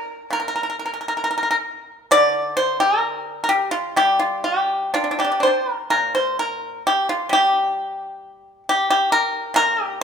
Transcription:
pipa
Already playing: A#4
0.30 A#2 A#4
0.40 A#4
0.48 A#4
0.56 A#4
0.63 A#4
0.70 A#4
0.79 A#4
0.86 A#4
0.94 A#4
1.01 A#4
1.08 A#4
1.17 A#4
1.24 A#4
1.31 A#4
1.38 A#4
1.43 A#4
1.51 A#4
2.11 D3 D5
2.57 C5
2.80 A#4
3.44 A#4
3.49 G4
3.71 F4
3.96 G3 G4
4.19 F4
4.44 G4
4.94 D4 F4
5.04 D4
5.11 D4
5.19 D4 G4
5.24 D4
5.32 D4
5.40 D4 C5
5.47 D4
5.72 A#4
5.90 A#2 A#4
6.15 C5
6.39 A#4
6.87 G4
7.09 F4
7.29 G3 G4
8.69 G4
8.90 G4
9.12 A#4
9.54 A#2 A#4
9.84 G4

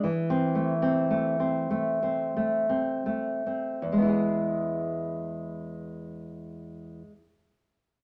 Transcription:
nylon-string guitar
0.04 E3
0.30 C4
0.55 A3
0.82 C4
1.10 A3
1.40 C4
1.70 A3
2.03 C4
2.37 A3
2.69 C4
3.06 A3
3.46 C4
3.82 E2
3.92 G#3
3.98 B3
4.02 E4
4.08 G#4

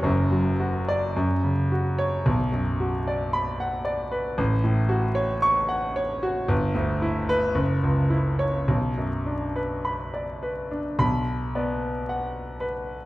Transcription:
grand piano
0.02 F#1 F#2
0.31 F#3
0.60 F#4
0.88 D5
1.16 F#2
1.43 C#3
1.72 F#4
1.99 C#5
2.26 B1
2.52 F#2
2.80 F#4
3.07 D5
3.33 B5
3.60 F#5
3.85 D5
4.12 B4
4.38 A1
4.64 A2
4.89 F#4
5.15 C#5
5.42 C#6
5.69 F#5
5.96 C#5
6.23 F#4
6.48 G1
6.74 D2
7.02 E4
7.29 B4
7.55 F#1
7.83 C#2
8.10 E4
8.39 C#5
8.68 B1
8.98 F#2
9.26 D4
9.56 B4
9.85 B5
10.14 D5
10.43 B4
10.71 D4
10.99 B1 B5
11.55 B3 D5
12.09 F#5
12.60 B4

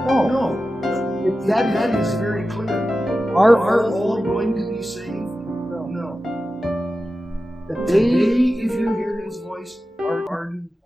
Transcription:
grand piano
Already playing: F1 F2 F5 A5
0.09 C3 C5 G5
0.47 G3 C4 F4
0.83 G3 C4 F4 C5 F5
1.23 G3
1.58 G3 C4 F4 E5 G5
1.75 D5 F5
1.93 A1 A2 C5 E5
2.31 E3
2.68 G3 C4 E4 D5 F5
2.89 C5 E5
3.07 G3 C4 E4 A#4 D5
3.28 G4 A#4
3.46 G3 A4 C5
3.87 G3 C4 E4
4.25 A#1 A#2 F4 A#4
4.66 A#3
5.07 F3 C4 D4
5.47 F3 C4 D4
5.85 F3
6.25 F3 C4 D4 F5
6.63 F2 D5
7.75 G3 A3 C4 C5
8.13 C5
8.69 A#4
8.87 A4
9.99 G4

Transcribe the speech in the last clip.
No, no, the- it, that, that that is is very clear. Our Are all all going to be saved? No. No. the Today, if you hear his voice, are harden